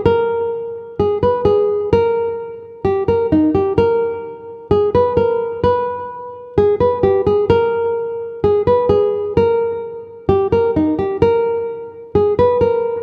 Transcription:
0.06 0.95 A#4 loud
1.00 1.17 G#4 medium
1.23 1.40 B4 medium
1.45 1.89 G#4 medium
1.93 2.81 A#4 loud
2.85 3.02 G4 medium
3.08 3.26 A#4 medium
3.32 3.50 D#4 medium
3.55 3.72 G4 medium
3.78 4.67 A#4 loud
4.71 4.89 G#4 medium
4.95 5.12 B4 medium
5.17 5.61 A#4 medium
5.64 6.53 B4 loud
6.58 6.75 G#4 loud
6.80 6.98 B4 medium
7.03 7.21 G4 medium
7.27 7.44 G#4 medium
7.50 8.39 A#4 loud
8.44 8.61 G#4 medium
8.67 8.85 B4 medium
8.89 9.33 G#4 medium
9.37 10.26 A#4 loud
10.29 10.47 G4 medium
10.52 10.70 A#4 medium
10.76 10.94 D#4 medium
10.99 11.16 G4 medium
11.22 12.11 A#4 loud
12.15 12.33 G#4 medium
12.39 12.56 B4 medium
12.61 13.03 A#4 medium

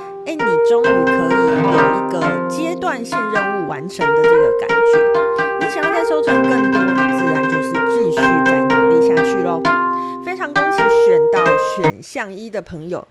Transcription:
0.00 1.34 F3 medium
0.00 1.77 F4 medium
0.00 1.77 G4 medium
0.39 1.30 A#4 medium
0.84 1.50 C3 soft
0.84 1.06 C5 medium
1.07 3.05 C5 medium
1.30 3.43 A#4 medium
1.47 1.78 A#2 soft
1.52 1.74 C3 soft
1.56 1.83 D#3 soft
1.56 1.80 F3 soft
1.64 1.83 G3 soft
1.64 4.90 A#3 soft
1.72 4.72 C4 soft
1.72 4.45 D#4 soft
1.77 2.21 F4 soft
1.77 3.35 G4 medium
2.21 4.94 F3 soft
2.21 3.12 F4 medium
3.12 3.76 F4 medium
3.35 3.76 G4 medium
3.76 4.93 F4 medium
4.01 4.69 A#4 medium
4.24 6.22 C5 medium
4.69 5.82 A#4 medium
4.93 5.38 G4 medium
5.14 6.74 F4 medium
5.38 5.61 G4 medium
5.61 6.97 G4 medium
5.83 7.74 A#4 medium
6.27 8.16 C3 soft
6.27 6.34 C5 medium
6.34 6.44 C5 soft
6.44 6.51 C5 soft
6.51 6.57 C5 soft
6.57 6.63 C5 soft
6.64 6.72 C5 soft
6.72 9.27 F4 medium
6.72 6.80 C5 soft
6.80 6.87 C5 soft
6.88 6.95 C5 soft
6.95 8.03 G4 medium
6.95 7.01 C5 soft
7.01 7.08 C5 soft
7.08 7.18 C5 soft
7.18 7.26 C5 soft
7.27 7.35 C5 soft
7.35 7.43 C5 soft
7.43 7.51 C5 soft
7.52 8.22 C5 soft
7.74 8.03 A#4 medium
8.03 8.69 G4 medium
8.17 10.95 C3 medium
8.23 8.45 C5 medium
8.46 10.44 C5 medium
8.70 10.78 A#4 medium
9.17 10.55 G4 medium
9.65 11.90 F4 medium
10.55 11.90 G4 medium
10.78 11.90 A#4 medium
11.36 11.90 D#5 medium
11.46 11.90 C5 medium
11.84 11.90 D#3 medium

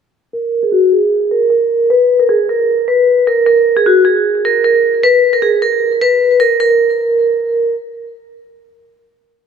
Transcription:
0.33 0.61 A#4 loud
0.63 0.71 G#4 medium
0.72 0.89 F#4 medium
0.92 1.29 G#4 medium
1.31 1.48 A#4 medium
1.50 1.87 A#4 medium
1.90 2.18 B4 loud
2.20 2.27 A#4 medium
2.29 2.46 G#4 medium
2.49 2.86 A#4 medium
2.88 3.25 B4 medium
3.27 3.44 A#4 medium
3.46 3.75 A#4 medium
3.77 3.84 G#4 medium
3.86 4.03 F#4 medium
4.05 4.42 G#4 medium
4.45 4.61 A#4 medium
4.64 5.01 A#4 medium
5.03 5.32 B4 medium
5.33 5.41 A#4 medium
5.42 5.59 G#4 medium
5.62 5.99 A#4 medium
6.01 6.38 B4 medium
6.40 6.57 A#4 medium
6.60 7.74 A#4 medium

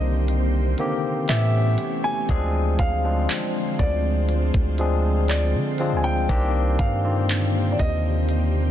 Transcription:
0.00 0.75 C2 loud
0.00 1.26 C3 medium
0.00 0.23 D3 medium
0.00 0.79 D#3 loud
0.00 0.79 A#3 medium
0.00 1.26 A#3 medium
0.00 0.80 C4 medium
0.00 1.26 C4 medium
0.00 1.31 D4 medium
0.00 0.81 G4 loud
0.00 1.26 G4 medium
0.00 1.31 A#4 medium
0.00 1.26 C5 medium
0.00 1.34 D#5 loud
0.28 closed hi-hat medium
0.78 1.30 D3 medium
0.78 1.29 D#3 medium
0.78 1.29 A#3 medium
0.78 1.29 C4 medium
0.78 1.30 G4 medium
0.78 closed hi-hat medium
1.28 1.77 A2 loud
1.28 2.09 E3 medium
1.28 2.28 E3 medium
1.28 2.28 A3 medium
1.28 2.09 A3 medium
1.28 2.10 B3 medium
1.28 2.28 C#4 medium
1.28 2.10 C#4 medium
1.28 2.28 G4 medium
1.28 2.10 G4 medium
1.28 2.28 C#5 medium
1.28 2.06 E5 loud
1.28 clap loud
1.28 closed hi-hat medium
1.78 closed hi-hat medium
2.04 2.81 G#5 loud
2.29 2.77 D2 loud
2.29 6.25 D3 medium
2.29 2.80 F3 loud
2.29 6.25 G#3 medium
2.29 2.80 G#3 medium
2.29 8.71 C4 medium
2.29 2.80 C4 medium
2.29 2.80 D4 medium
2.29 6.25 F4 medium
2.29 2.81 G#4 loud
2.29 8.71 C5 medium
2.29 kick loud
2.29 closed hi-hat medium
2.79 3.27 D2 loud
2.79 3.82 F5 loud
2.79 kick medium
2.79 closed hi-hat medium
3.04 4.22 F3 medium
3.04 4.23 G#3 medium
3.04 4.23 C4 medium
3.04 4.23 D4 medium
3.04 4.23 F4 medium
3.30 clap loud
3.30 closed hi-hat medium
3.79 4.51 D2 loud
3.79 5.28 D5 loud
3.79 kick medium
3.79 closed hi-hat medium
4.29 closed hi-hat medium
4.54 5.56 D2 loud
4.54 kick loud
4.78 5.47 F3 medium
4.78 5.47 G#3 medium
4.78 5.47 C4 medium
4.78 5.47 D4 medium
4.78 5.48 G#4 medium
4.78 closed hi-hat medium
5.28 5.99 D5 medium
5.28 clap loud
5.28 closed hi-hat medium
5.55 5.94 D3 loud
5.78 6.13 F3 medium
5.78 6.13 G#3 medium
5.78 6.13 C4 medium
5.78 6.14 D4 medium
5.78 6.14 F4 medium
5.78 open hi-hat medium
5.92 6.28 D2 loud
5.97 6.04 G#5 medium
6.04 6.81 G5 loud
6.29 6.77 C2 loud
6.29 8.71 C3 medium
6.29 6.80 D#3 loud
6.29 6.80 A#3 medium
6.29 8.71 A#3 medium
6.29 6.80 C4 medium
6.29 6.80 D4 medium
6.29 8.71 G4 medium
6.29 6.81 G4 loud
6.29 kick loud
6.29 closed hi-hat medium
6.79 7.75 G2 loud
6.79 7.75 F5 loud
6.79 kick medium
6.79 closed hi-hat medium
7.04 8.23 D3 medium
7.04 8.22 D#3 medium
7.04 8.23 A#3 medium
7.04 8.23 C4 medium
7.04 8.23 F4 medium
7.30 clap loud
7.30 closed hi-hat medium
7.72 7.79 D5 medium
7.79 8.71 D#2 loud
7.79 8.71 D#5 loud
7.79 kick medium
7.79 closed hi-hat medium
8.29 closed hi-hat medium

